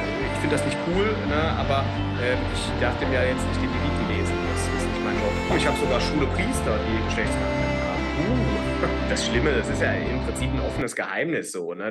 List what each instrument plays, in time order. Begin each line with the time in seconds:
Already playing: fingered electric bass G1, clean electric guitar G2 A#3 D4 A4, cello E4, ambient pad D5 G5 A5
0.03 overdriven electric guitar G3 A#3 D4
0.22 fingered electric bass G1, distorted electric guitar D3 G3 A#3 D4, clean electric guitar D4, cello D4
0.39 overdriven electric guitar G3 A#3 D4
0.57 overdriven electric guitar D3 G3 A#3 D4, felt piano D5
0.92 fingered electric bass G1, clean electric guitar G2, overdriven electric guitar G2 D3 G3 A#3 D4, cello A3
1.27 fingered electric bass D2, overdriven electric guitar D3 G3 A#3 D4
1.62 fingered electric bass G1, overdriven electric guitar G2 D3 G3 A#3 D4, clean electric guitar D4, felt piano D5
1.81 overdriven electric guitar G3 A#3 D4
1.96 fingered electric bass G1, clean electric guitar A4, muted distorted electric guitar stroke, muted overdriven electric guitar stroke
2.15 overdriven electric guitar G3 A#3 D4
2.32 fingered electric bass F1, distorted electric guitar D3 G3 A#3 D4, clean electric guitar D4
2.50 overdriven electric guitar G3 A#3 D4
2.67 fingered electric bass E1, overdriven electric guitar D3 G3 A#3 D4, clean electric guitar A#3
3.01 fingered electric bass F1, clean electric guitar F2, overdriven electric guitar F3 A3 C4 F4, felt piano C5, ambient pad C5 F5 C6
3.05 cello C4
3.37 fingered electric bass F1, overdriven electric guitar F3 A3 C4 F4, clean electric guitar A3
3.72 fingered electric bass F1, overdriven electric guitar F3 A3 C4 F4, clean electric guitar C4
3.77 cello D4
3.91 overdriven electric guitar A3 C4 F4
4.08 fingered electric bass F1, clean electric guitar F4, cello F4, felt piano A4, muted distorted electric guitar stroke, muted overdriven electric guitar stroke
4.26 overdriven electric guitar A3 C4 F4
4.42 fingered electric bass F1, distorted electric guitar F3 A3 C4 F4, clean electric guitar C4, cello G4
4.61 overdriven electric guitar A3 C4 F4
4.77 overdriven electric guitar F3 A3 C4 F4, clean electric guitar A3, cello F4, felt piano C5
5.12 fingered electric bass F1, clean electric guitar F2, overdriven electric guitar F3 A3 C4 F4
5.16 cello A4
5.47 fingered electric bass C2, overdriven electric guitar F3 A3 C4 F4, clean electric guitar A3
5.83 fingered electric bass F1, overdriven electric guitar F3 A3 C4 F4, clean electric guitar C4, felt piano C5
6.00 overdriven electric guitar A3 C4 F4
6.19 fingered electric bass F1, clean electric guitar F4, muted overdriven electric guitar stroke, muted distorted electric guitar stroke
6.35 overdriven electric guitar A3 C4 F4
6.54 fingered electric bass D2, distorted electric guitar F3 A3 C4 F4, clean electric guitar C4, felt piano A4
6.71 overdriven electric guitar A3 C4 F4
6.87 fingered electric bass F1, overdriven electric guitar F3 A3 C4 F4, clean electric guitar A3
7.23 fingered electric bass C2, overdriven electric guitar C3 E3 G3 C4 E4, clean electric guitar C3, cello D4, ambient pad G4 D5 E5, felt piano D5
7.57 fingered electric bass C2, overdriven electric guitar E3 G3 C4 E4, clean electric guitar G3
7.92 fingered electric bass C2, overdriven electric guitar C3 E3 G3 C4 E4, clean electric guitar D4
7.98 cello E4
8.11 overdriven electric guitar G3 C4 E4
8.28 fingered electric bass C2, clean electric guitar E4, felt piano C5, muted overdriven electric guitar stroke, muted distorted electric guitar stroke
8.34 cello E4
8.46 overdriven electric guitar G3 C4 E4
8.65 fingered electric bass C2, distorted electric guitar E3 G3 C4 E4, clean electric guitar D4, cello D4
8.82 overdriven electric guitar G3 C4 E4
8.99 overdriven electric guitar E3 G3 C4 E4, clean electric guitar G3, felt piano D5
9.03 cello A#3
9.33 fingered electric bass C2, overdriven electric guitar C3 E3 G3 C4 E4, clean electric guitar C3
9.39 cello A3
9.69 fingered electric bass G1, overdriven electric guitar E3 G3 C4 E4, clean electric guitar G3
10.05 fingered electric bass C2, overdriven electric guitar C3 E3 G3 C4 E4, clean electric guitar D4
10.22 overdriven electric guitar G3 C4 E4
10.40 fingered electric bass C2, clean electric guitar E4, muted overdriven electric guitar stroke
10.57 overdriven electric guitar G3 C4 E4
10.76 fingered electric bass A#1, clean electric guitar D4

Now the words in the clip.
ich finde das nicht cool, ne, aber ähm, ich darf dem ja jetzt nicht die Leviten lesen. Das ist nicht mein Job. Ich habe sogar schwule Priester, die Geschlechtskrankheiten haben. Uh, das Schlimme, das ist ja im Prinzip ein offenes Geheimnis so, ne?